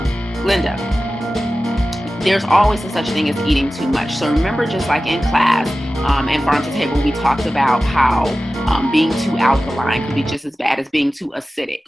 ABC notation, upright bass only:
X:1
M:4/4
L:1/8
Q:"Swing" 1/4=139
K:Bbmix
V:1 name="Upright bass" clef=bass
B,,,2 C,,2 D,,2 E,,2 | F,,2 G,,2 A,,2 G,,2 | F,,2 B,,2 =A,,2 F,, z | E,,2 C,,2 B,,,2 A,,,2 |
B,,,2 D,,2 C,,2 B,,,2 | D,,2 E,,2 F,,2 =A,,2 |]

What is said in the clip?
glenda there's always a such thing as eating too much. So remember, just like in class um, and farm to table, we talked about how um, being too alkaline could be just as bad as being too acidic.